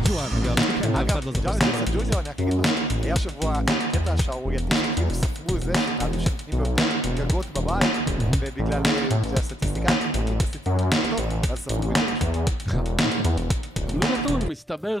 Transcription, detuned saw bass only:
X:1
M:4/4
L:1/16
Q:1/4=116
K:Ador
V:1 name="Detuned saw bass" clef=bass
z2 A,,, A,,, z2 A,, A,,, z2 G,,, A,,, z2 A,,, A,,, | z2 F,, F,, z2 A,,, A,,, z2 A,,, A,,, z2 E,, E,, | z2 E,,, E,,, z2 E,, E,,, z2 D,,, E,,, z2 E,,, E,,, | z2 B,,, B,,, z2 E,,, E,,, z2 E,,, E,,, z2 E,,, E,,, |
z2 A,,, A,,, z2 A,, A,,, z2 G,,, A,,, z2 A,,, A,,, | z2 F,, F,, z2 A,,, A,,, z2 A,,, A,,, z2 E,, E,, | z2 E,,, E,,, z2 E,, E,,, z2 D,,, E,,, z2 E,,, E,,, |]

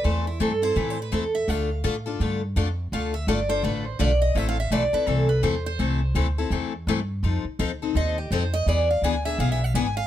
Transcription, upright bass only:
X:1
M:4/4
L:1/8
Q:"Swing" 1/4=167
K:Am
V:1 name="Upright bass" clef=bass
E,,2 G,,2 A,,2 E,,2 | D,,2 A,,2 G,,2 F,,2 | D,,2 G,,,2 A,,,2 B,,,2 | A,,,2 B,,, z C,,2 E,,2 |
C,,2 D,,2 E,,2 G,,2 | F,, z D,,2 _E,,2 F,,2 | E,,2 D,,2 B,,,2 ^G,,,2 |]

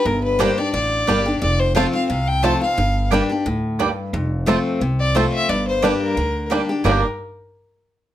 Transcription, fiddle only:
X:1
M:4/4
L:1/8
Q:"Swing" 1/4=177
K:Gm
V:1 name="Fiddle"
B =B c d d4 | d c f f f g a f- | f2 z6 | z4 z d c =e |
d c =B _B3 z2 | B z6 z |]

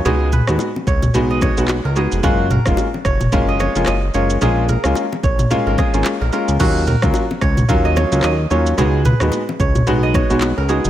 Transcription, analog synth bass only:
X:1
M:4/4
L:1/16
Q:"Swing 16ths" 1/4=110
K:Ebm
V:1 name="Analog synth bass" clef=bass
D,,3 E,, z2 D,,2 C,,3 C,,2 D,,2 F,,, | G,,,3 F,,, z2 F,,,2 G,,,3 F,,, G,,,2 G,,,2 | B,,,3 D,, z2 B,,,2 z A,,, z A,,, z B,,, z D,, | E,,3 D,, z2 D,,2 E,,3 D,, E,,2 E,,2 |
D,,3 E,, z2 D,,2 C,,3 C,,2 D,,2 F,,, |]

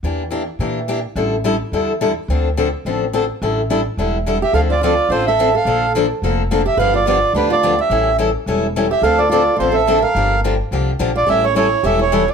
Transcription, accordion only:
X:1
M:4/4
L:1/8
Q:"Swing" 1/4=214
K:Dm
V:1 name="Accordion"
z8 | z8 | z8 | z6 z e |
f d d2 c e2 f- | f2 z4 z e | f d d2 =B d2 e- | e2 z4 z e |
f d d2 c e2 f- | f2 z4 z d | e ^c c2 e c2 d |]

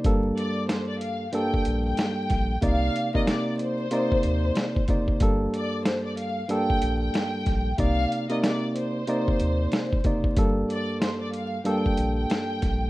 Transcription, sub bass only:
X:1
M:4/4
L:1/8
Q:"Swing 16ths" 1/4=93
K:Gm
V:1 name="Sub bass" clef=bass
G,,, z4 B,,, z B,,, | C,, z4 E,, z ^F,,, | G,,, z4 B,,, z B,,, | C,, z4 E,, z ^F,,, |
G,,, z4 B,,, z B,,, |]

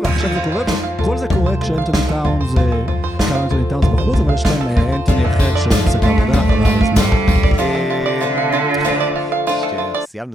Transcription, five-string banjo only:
X:1
M:4/4
L:1/16
Q:1/4=96
K:F
V:1 name="Five-string banjo"
F A F c F f F2 F c F f F A F c | F A F c F f F2 F c F f F A F c | F A F d F f F2 F d F f F A F d | F A F d F f F2 F d F f F A F d |]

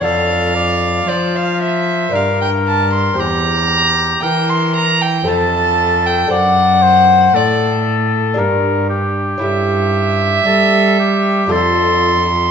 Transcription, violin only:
X:1
M:3/4
L:1/16
Q:1/4=57
K:Dm
V:1 name="Violin"
f4 d f e2 f g a c' | b4 g c' b g a3 g | ^f4 d2 z6 | e8 c'4 |]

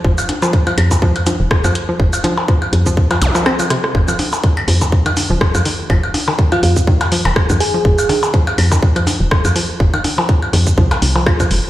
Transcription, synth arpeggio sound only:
X:1
M:4/4
L:1/16
Q:"Swing 16ths" 1/4=123
K:Fm
V:1 name="Synth arpeggio sound" clef=bass
F, z2 F, z F, z2 F, z F, z2 F, z F, | z2 F, z F, z2 F, z F, z F, C F, C, z | z F, z2 E, z F, z2 E, z F, z2 E, z | F, z2 E, z F, z2 E, z F, z2 E, z F, |
z2 E, z F, z2 E, z F, z2 E, z F, z | z E, z F, z2 E, z F, z2 F, F F, z2 |]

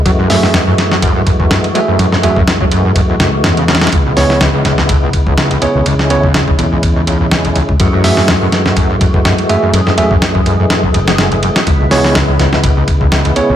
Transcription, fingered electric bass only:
X:1
M:4/4
L:1/16
Q:"Swing 16ths" 1/4=124
K:F#dor
V:1 name="Fingered electric bass" clef=bass
F,,12- F,, z3 | F,,8- F,,2 C,,2 E,,3 z | C,,12- C,, z2 C,, | C,,4- C,, z E,,8 z C,, |
F,,12- F,, z3 | F,,8- F,,2 F,,,4 z2 | C,,12- C,, z2 C,, |]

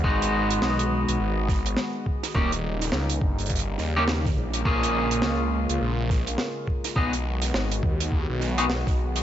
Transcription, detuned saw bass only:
X:1
M:4/4
L:1/16
Q:"Swing 16ths" 1/4=104
K:G#dor
V:1 name="Detuned saw bass" clef=bass
G,,,4 B,,,3 B,,, G,,,4 z4 | D,,,4 C,,2 =G,,,4 D,,4 A,,,2 | A,,,4 C,,3 C,, A,,,4 z4 | B,,,4 G,,,2 D,,3 B,,,4 B,,,3 |]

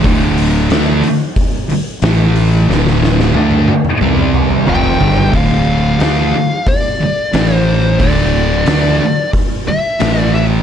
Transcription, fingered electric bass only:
X:1
M:4/4
L:1/8
Q:1/4=90
K:Dm
V:1 name="Fingered electric bass" clef=bass
D,,,2 D,, z3 A,,,2 | D,,,2 D,, z C,,2 F,,, G,,, | D,,,2 D,, z3 A,,,2 | D,,,2 D,, z3 A,,,2 |]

